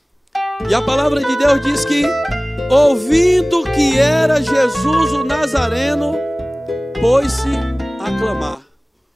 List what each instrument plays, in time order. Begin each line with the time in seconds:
0.35 mandolin G4
0.60 upright bass A1, nylon-string guitar A3
0.65 mandolin A4
0.72 mandolin A4
0.80 mandolin A4
0.87 nylon-string guitar E4 A4 C5, mandolin A4
0.95 mandolin A4
1.05 mandolin A4
1.18 nylon-string guitar E4 A4 C5
1.23 mandolin B4
1.45 upright bass A1, nylon-string guitar E3, mandolin C5
1.57 mandolin C5
1.65 mandolin C5
1.72 nylon-string guitar E4 A4 C5, mandolin C5
1.78 mandolin C5
1.86 mandolin C5
2.01 upright bass E2, nylon-string guitar E4 A4 C5, mandolin E5
2.25 upright bass A1, mandolin G5
2.31 nylon-string guitar A3, mandolin F5
2.57 nylon-string guitar F4 A4 C5
2.84 nylon-string guitar F4 A4 C5
3.11 upright bass A1, nylon-string guitar A3
3.39 nylon-string guitar F4 A4 C5
3.65 upright bass A#1, nylon-string guitar F4 A4 C5, mandolin G4
3.91 upright bass B1, nylon-string guitar B3, mandolin A4
4.20 nylon-string guitar A4 B4 D#5
4.47 nylon-string guitar A4 B4 D#5, mandolin B4
4.74 upright bass B1, nylon-string guitar F#3, mandolin C#5
4.84 mandolin C#5
4.93 mandolin C#5
4.99 mandolin C#5
5.03 nylon-string guitar A4 B4 D#5, mandolin C#5
5.14 mandolin C#5
5.29 upright bass D#2, nylon-string guitar A4 B4 D#5, mandolin D#5
5.57 upright bass E2, nylon-string guitar E3, mandolin E5
5.85 nylon-string guitar E4 G#4 B4
6.12 nylon-string guitar E4 G#4 B4
6.39 upright bass E2, nylon-string guitar B2
6.68 nylon-string guitar E4 G#4 B4
6.95 upright bass B1, nylon-string guitar E4 G#4 B4, mandolin G#4
7.22 upright bass C2, nylon-string guitar C3, mandolin A4
7.32 mandolin A4
7.38 mandolin A4
7.46 mandolin A4
7.51 nylon-string guitar A#3 C4 E4, mandolin A4
7.61 mandolin A4
7.79 nylon-string guitar A#3 C4 E4, mandolin A#4
8.06 upright bass C2, nylon-string guitar G3, mandolin C5
8.34 nylon-string guitar A#3 C4 E4